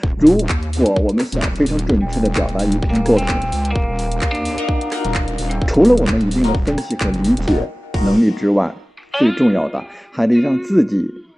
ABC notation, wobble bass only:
X:1
M:4/4
L:1/16
Q:"Swing 16ths" 1/4=129
K:Ebm
V:1 name="Wobble bass" clef=bass
E,,, E,,,3 E,,3 z4 E,,,3 E,,,2 | E,,, E,,,3 E,,,4 E,,,3 E,,,3 D,,2 | E,,, E,,,3 E,,3 z4 E,,,3 E,,,2 | E,,, E,,,3 E,,,4 E,,,2 z2 G,,,3 E,,, |
E,,, z3 E,,,2 z8 z2 |]